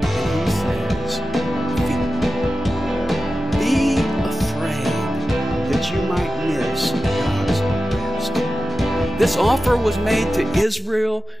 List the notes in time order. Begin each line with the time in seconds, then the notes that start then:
0.02 G1 G2 D3 E3 G3 B3 E4 G4 B4 D5, kick, crash
0.24 G1 E3 G3 B3 E4, kick, snare
0.46 G1 G2 D3 E3 G3 B3 E4, kick, snare, ride bell
0.68 G2 E3 G3 B3 E4, kick
0.90 D2 E3 G3 B3 E4, kick, ride bell
1.11 E3 G3 B3 E4
1.34 G2 D3 E3 G3 B3 E4, snare, ride bell
1.56 E3 G3 B3 E4
1.68 snare
1.77 E1 E2 B2 E3 G3 B3 D4 E4 G4 B4 D5, kick, ride bell
2.00 D2 E3 G3 B3 D4 E4, kick, snare
2.12 snare
2.22 B1 E2 B2 E3 G3 B3 D4 E4, kick, snare, ride bell
2.43 E1 E3 G3 B3 D4 E4, kick
2.65 E1 E3 G3 D4 E4, kick, ride bell
2.87 G3 B3 D4 E4
3.09 E2 B2 E3 G3 B3 D4 E4, snare, ride bell
3.31 E3 G3 D4 E4
3.52 D2 D3 F#3 A3 D4 E4 F#4 A4 D5, kick, ride bell
3.75 D2 A3 D4 E4, kick, snare
3.96 D2 D3 F#3 A3 D4 E4, kick, snare, ride bell
4.19 D3 A3 D4 E4, kick
4.40 A1 F#3 A3 D4 E4, kick, ride bell
4.62 A3 D4 E4
4.85 D3 F#3 A3 D4 E4, snare, ride bell
5.07 A3 D4 E4
5.19 snare
5.29 C2 C3 E3 G3 E4 G4 C5 E5, kick, ride bell
5.51 A1 G3 E4 G4, kick
5.64 snare
5.73 G2 C3 E3 G3 E4 G4, kick, snare, ride bell
5.94 C2 G3 E4 G4, kick
6.15 C2 E3 G3 E4 G4, kick, ride bell
6.38 G3 E4 G4
6.60 C3 E3 G3 E4 G4, snare
6.81 G3 E4 G4, snare
6.94 snare
7.03 G1 G2 D3 E3 G3 B3 E4 G4 B4 D5, kick, crash
7.25 G1 E3 G3 B3 E4, kick
7.48 G1 G2 D3 E3 G3 B3 E4, kick, snare, ride bell
7.69 G2 E3 G3 B3 E4, kick
7.91 D2 E3 G3 B3 E4, kick, ride bell
8.14 E3 G3 B3 E4
8.35 G2 D3 E3 G3 B3 E4, snare, ride bell
8.57 E3 G3 B3 E4
8.69 snare
8.79 E1 E2 B2 E3 G3 D4 E4 G4 B4 D5, kick, ride bell
9.01 D2 E3 G3 D4 E4, kick, snare
9.22 B1 E2 B2 E3 G3 D4 E4, kick, snare, ride bell
9.45 E1 E3 G3 D4 E4, kick
9.66 E1 E3 G3 D4 E4, kick, ride bell
9.88 E3 G3 D4 E4
10.10 E2 B2 E3 G3 D4 E4, snare, ride bell
10.32 E3 G3 D4 E4
10.44 snare
10.54 D2 D3 F#3 A3 D4 E4 F#4 A4 D5, kick, ride bell